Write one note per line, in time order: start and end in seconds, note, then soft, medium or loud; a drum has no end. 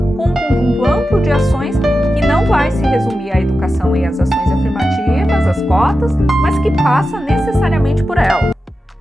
0.00 0.33 G3 medium
0.00 0.33 A#3 medium
0.00 0.34 F4 medium
0.00 0.34 A4 medium
0.25 0.35 F1 medium
0.36 0.87 F5 medium
0.49 0.72 F1 medium
0.49 1.00 G3 medium
0.49 1.00 A#3 medium
0.49 1.01 F4 medium
0.49 1.01 A#4 medium
0.84 0.98 A#1 medium
0.84 1.36 D5 medium
1.10 1.45 G1 medium
1.10 1.52 G3 medium
1.10 1.52 A#3 medium
1.10 1.52 F4 medium
1.10 1.52 A4 medium
1.34 1.81 C5 medium
1.49 1.59 G1 medium
1.59 2.11 G3 medium
1.59 2.11 C4 medium
1.59 2.11 E4 medium
1.59 2.12 A4 medium
1.59 muted slap bass stroke soft
1.74 1.84 A1 medium
1.84 2.25 A1 loud
1.84 2.23 D5 medium
2.22 2.45 G1 medium
2.22 2.63 G3 medium
2.22 2.63 C4 medium
2.22 2.63 E4 medium
2.22 2.64 G4 medium
2.22 2.60 E5 medium
2.48 2.87 A1 medium
2.59 2.65 C5 medium
2.73 3.23 G3 medium
2.73 3.24 C4 medium
2.73 3.24 E4 medium
2.73 3.24 G4 medium
2.84 3.07 A2 medium
2.84 3.54 G5 medium
3.34 3.56 C2 medium
3.34 3.75 G3 medium
3.34 3.75 C4 medium
3.34 3.75 E4 medium
3.34 3.75 G4 medium
3.58 3.83 D2 medium
3.83 4.05 D2 medium
3.83 4.34 F#3 medium
3.83 4.34 C4 medium
3.83 4.35 D4 medium
3.83 4.35 A4 medium
4.21 4.31 C2 medium
4.32 4.83 A5 loud
4.46 4.68 C2 medium
4.46 4.96 F#3 medium
4.46 4.97 C4 medium
4.46 4.97 D4 medium
4.46 4.97 A4 medium
4.79 4.93 F#2 medium
4.79 5.32 F#5 medium
5.07 5.45 D2 medium
5.07 5.48 F#3 medium
5.07 5.48 C4 medium
5.07 5.48 D4 medium
5.07 5.49 A4 medium
5.29 5.76 E5 medium
5.45 5.55 F#2 medium
5.55 6.07 F3 medium
5.55 6.07 C4 medium
5.55 6.07 D4 medium
5.55 6.08 A4 medium
5.55 muted slap bass stroke soft
5.69 5.80 D2 medium
5.81 6.21 D2 medium
6.19 6.41 C2 medium
6.19 6.59 F3 medium
6.19 6.59 C4 medium
6.19 6.59 D4 medium
6.19 6.59 G4 medium
6.29 6.81 C6 loud
6.44 6.80 D2 medium
6.68 7.19 F3 medium
6.68 7.19 C4 medium
6.68 7.19 D4 medium
6.68 7.20 F4 medium
6.78 7.02 D3 loud
6.78 7.30 A5 medium
7.28 7.41 A1 medium
7.28 7.54 F3 medium
7.28 7.54 C4 medium
7.28 7.54 D4 medium
7.28 7.54 A4 medium
7.28 7.75 G5 medium
7.53 7.76 G1 medium
7.53 8.25 G3 medium
7.53 8.26 A#3 medium
7.53 8.26 F4 medium
7.53 8.26 A4 medium
7.78 8.01 G1 medium
8.17 8.27 F1 medium
8.30 8.53 F5 loud
8.41 8.53 F1 medium
8.41 8.53 G3 medium
8.41 8.53 A#3 medium
8.41 8.53 F4 medium
8.41 8.53 A4 loud